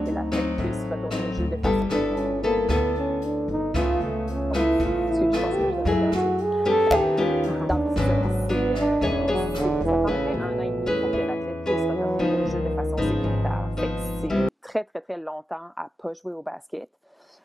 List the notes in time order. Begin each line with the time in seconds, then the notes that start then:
Already playing: D2 D3 F#3 C4 D#4
0.05 D#4, closed hi-hat
0.32 F#3 C4 D#4, cross-stick, closed hi-hat
0.58 A1 A2, kick, closed hi-hat
0.84 closed hi-hat
1.11 F#3 C4 D#4, cross-stick, closed hi-hat
1.37 D2, closed hi-hat
1.63 G1 G3 B3 E4 A4, kick, closed hi-hat
1.90 G1 B3 D4 E4 A4, cross-stick, closed hi-hat
2.17 C#4, closed hi-hat
2.43 A#3 B3 E4 A4, closed hi-hat
2.69 D2 D3 B3 E4 A4, kick, cross-stick, closed hi-hat
2.95 C#4, closed hi-hat
3.22 D4, closed hi-hat
3.48 G1 D#4, closed hi-hat
3.74 C#2 C#3 A3 B3 F4, kick, cross-stick, closed hi-hat
4.01 C#2 A3, closed hi-hat
4.27 closed hi-hat
4.32 C#4
4.53 A3 B3 E4 F4, cross-stick, closed hi-hat
4.80 A1 C#3 F4, kick, closed hi-hat
5.06 E4, closed hi-hat
5.33 A3 B3 F4, cross-stick, closed hi-hat
5.54 G4
5.59 C#2, closed hi-hat
5.72 F4
5.85 F#2 F#3 A3 E4 G#4, kick, closed hi-hat
5.90 E4
6.12 F#2 F#4, cross-stick, closed hi-hat
6.38 closed hi-hat
6.42 G#4
6.64 B3 C#4 G4, closed hi-hat
6.68 A4
6.90 D#2 D#3, kick, cross-stick, closed hi-hat
6.95 G4
7.17 B3 C#4 F4 G4, closed hi-hat
7.43 closed hi-hat
7.48 D#4
7.69 D#2 D4, closed hi-hat
7.96 G#1 G#2 F#3 B3 D4, kick, cross-stick, closed hi-hat
8.01 C#4
8.23 G#1 F#3, closed hi-hat
8.49 F#3 B3 D4, closed hi-hat
8.53 B3
8.75 D4, cross-stick, closed hi-hat
9.01 E1 E3 D4 G#4 C#5, kick, closed hi-hat
9.07 C#4
9.28 D4 G#4 C#5, closed hi-hat
9.32 F#3
9.54 D3, cross-stick, closed hi-hat
9.81 E1 E3, closed hi-hat
10.07 A1 C#3 A3 C#4 G#4 B4
10.34 A1 B2
10.86 E2 A2 C#4 G#4 B4
11.13 E2 E3
11.66 E3 C#4 G#4 B4
11.95 F#3
12.19 C#2 C#3 F3 B3 D#4
12.45 C#2 D#3
12.97 G#1 F3 B3 D#4
13.01 C#3
13.24 G#1 G#2
13.77 F3 B3 D#4
14.30 C2 C3 G3 B3 E4